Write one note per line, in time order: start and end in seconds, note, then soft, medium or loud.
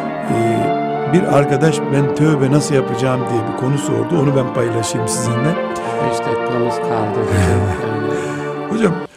0.00 0.21 D#2 medium
0.00 0.28 D#2 medium
0.00 0.21 D#3 medium
0.00 0.21 G3 soft
0.00 0.21 G3 loud
0.00 0.20 C#4 medium
0.00 0.21 C#4 medium
0.00 0.21 D#4 medium
0.00 0.21 C#5 medium
0.00 0.10 F5 medium
0.07 0.25 C#4 soft
0.07 0.25 G4 medium
0.07 0.25 D#5 soft
0.07 0.26 D#5 medium
0.07 0.27 D#5 medium
0.24 0.88 D2 medium
0.24 0.59 D2 medium
0.24 2.10 D2 medium
0.24 1.94 D3 medium
0.24 0.32 D3 soft
0.24 0.42 F#3 medium
0.24 1.94 A3 medium
0.24 0.42 D4 medium
0.24 1.95 D4 medium
0.24 0.42 F#4 medium
0.24 1.95 A4 medium
0.24 0.42 D5 medium
0.24 0.94 F5 medium
0.24 0.98 F5 medium
0.34 0.42 D3 soft
0.43 0.50 D3 soft
0.43 0.61 A3 medium
0.43 0.61 F#4 medium
0.43 0.60 A4 medium
0.43 0.61 F#5 soft
0.52 0.59 D3 soft
0.60 0.69 D3 soft
0.60 0.78 F#3 medium
0.60 0.92 A3 soft
0.60 0.92 D4 soft
0.60 0.79 D4 soft
0.60 0.78 F#4 soft
0.60 0.92 A4 medium
0.60 0.78 D5 medium
0.70 0.77 D3 soft
0.78 0.86 D3 soft
0.78 0.95 A3 soft
0.78 0.96 F#4 soft
0.78 0.96 A4 medium
0.78 0.96 F#5 soft
0.87 0.94 D3 soft
0.94 1.26 D2 medium
0.94 1.02 D3 soft
0.94 1.11 F#3 medium
0.94 1.25 A3 soft
0.94 1.25 D4 medium
0.94 1.11 D4 medium
0.94 1.11 F#4 medium
0.94 1.26 A4 medium
0.94 1.11 D5 medium
0.94 1.63 F#5 medium
0.94 1.64 F#5 medium
1.03 1.11 D3 soft
1.12 1.19 D3 medium
1.12 1.29 A3 medium
1.12 1.29 F#4 medium
1.12 1.29 A4 soft
1.12 1.29 F#5 medium
1.20 1.28 D3 medium
1.28 1.63 D#2 medium
1.28 1.36 D3 medium
1.28 1.46 F#3 soft
1.28 1.59 A3 medium
1.28 1.60 D4 medium
1.28 1.46 D4 soft
1.28 1.47 F#4 medium
1.28 1.61 G4 medium
1.28 1.60 A4 medium
1.28 1.47 D5 medium
1.38 1.45 D3 medium
1.46 1.53 D3 medium
1.46 1.63 A3 soft
1.46 1.63 F#4 soft
1.46 1.64 A4 soft
1.46 1.64 F#5 soft
1.55 1.62 D3 medium
1.62 1.98 D2 medium
1.62 1.70 D3 medium
1.62 1.79 F#3 medium
1.62 1.94 A3 medium
1.62 1.94 D4 medium
1.62 1.79 D4 medium
1.62 1.80 F#4 medium
1.62 1.95 A4 medium
1.62 1.98 A#4 medium
1.62 1.80 D5 medium
1.71 1.80 D3 medium
1.80 1.88 D3 medium
1.80 1.98 A3 soft
1.80 1.98 F#4 medium
1.80 1.99 A4 medium
1.80 1.98 F#5 medium
1.89 1.98 D3 medium
1.97 2.31 C2 medium
1.97 2.06 D3 medium
1.97 2.16 F#3 medium
1.97 2.28 A3 soft
1.97 2.28 D4 medium
1.97 2.15 D4 medium
1.97 2.15 F#4 medium
1.97 2.23 A4 medium
1.97 2.28 A4 medium
1.97 2.15 D5 medium
2.07 2.14 D3 medium
2.14 2.22 D3 medium
2.14 2.31 A3 medium
2.14 2.31 F#4 medium
2.14 2.32 A4 soft
2.14 2.32 F#5 soft
2.23 2.31 D3 loud
2.23 2.32 A4 medium
2.30 4.08 G1 medium
2.30 4.08 G2 medium
2.30 3.23 G4 medium
2.30 4.08 D5 medium
2.30 2.46 G5 soft
2.30 4.08 A#5 medium
2.46 2.72 A#4 medium
2.46 2.62 A#5 soft
2.61 2.87 G4 soft
2.61 2.78 D6 soft
2.77 3.02 A#4 soft
2.77 2.93 G6 soft
2.91 3.16 G4 medium
2.91 3.07 D6 medium
3.07 3.32 A#4 soft
3.07 3.23 A#5 soft
3.22 3.53 F4 medium
3.22 3.47 G4 medium
3.22 3.38 G5 soft
3.36 3.61 D4 soft
3.36 3.53 A#5 soft
3.52 3.77 G3 medium
3.52 3.84 D#4 medium
3.52 3.68 D6 medium
3.68 3.92 D4 soft
3.68 3.83 G6 soft
3.83 4.12 D4 medium
3.83 3.98 D#4 soft
3.83 3.98 D6 medium
3.98 4.13 D4 soft
3.98 4.12 A#5 soft
4.12 5.80 A1 medium
4.12 5.80 A2 medium
4.12 4.41 C4 medium
4.12 5.80 C5 medium
4.12 4.26 F5 soft
4.12 5.81 A5 medium
4.27 4.50 C5 medium
4.27 4.41 A5 soft
4.40 4.55 D4 medium
4.40 4.63 F4 soft
4.40 4.55 C6 soft
4.54 4.70 D#4 medium
4.54 4.78 C5 medium
4.54 4.69 F6 medium
4.69 4.92 F4 medium
4.69 4.98 F4 medium
4.69 4.84 C6 medium
4.83 5.06 C5 medium
4.83 4.98 A5 soft
4.97 5.20 F4 medium
4.97 5.12 A4 medium
4.97 5.12 F5 medium
5.10 5.34 F3 medium
5.10 5.27 C5 medium
5.10 5.27 A5 medium
5.25 5.49 A3 medium
5.25 5.55 D5 loud
5.25 5.41 C6 medium
5.40 5.63 F4 medium
5.40 5.55 F6 medium
5.53 5.69 G4 soft
5.53 5.83 C5 medium
5.53 5.68 C6 medium
5.68 5.83 F4 medium
5.68 5.83 A5 medium
5.82 6.96 A#1 medium
5.82 6.95 A#2 medium
5.82 6.66 A#4 loud
5.82 6.95 D5 medium
5.82 5.95 F5 medium
5.82 6.95 A#5 medium
5.97 6.19 D5 medium
5.97 6.11 A#5 medium
6.09 6.33 F4 medium
6.09 6.24 D6 medium
6.24 6.48 D5 medium
6.24 6.39 F6 medium
6.39 6.62 F4 medium
6.39 6.53 D6 medium
6.52 6.77 D5 medium
6.52 6.67 A#5 medium
6.67 6.92 F4 medium
6.67 6.98 A4 medium
6.67 6.82 F5 medium
6.82 6.98 F3 medium
6.82 6.98 A#5 medium
6.97 7.58 C2 medium
6.97 7.60 C2 medium
6.97 7.60 C3 medium
6.97 7.60 G4 medium
6.97 7.60 D#5 medium
6.97 7.12 A5 medium
6.97 9.06 A5 medium
7.12 7.38 A4 medium
7.12 7.28 C6 medium
7.28 7.54 D#4 soft
7.28 7.44 D#6 medium
7.44 7.60 A4 medium
7.44 7.60 A6 soft
7.59 9.06 D2 medium
7.59 9.06 D3 medium
7.59 8.52 D3 medium
7.59 8.54 F#4 medium
7.59 9.06 D5 soft
7.59 7.74 A5 soft
7.75 8.01 A4 soft
7.75 7.91 D6 soft
7.91 8.17 D4 soft
7.91 8.07 F#6 soft
8.07 8.33 A4 soft
8.07 8.24 A6 soft
8.23 8.49 D4 soft
8.23 8.40 F#6 soft
8.39 8.66 A4 soft
8.39 8.57 D6 soft
8.56 8.82 D4 soft
8.56 8.89 G4 medium
8.56 8.73 A5 soft
8.71 8.98 A3 soft
8.71 8.89 D6 soft
8.89 9.06 A2 soft
8.89 9.06 A#4 medium
8.89 9.05 F#6 soft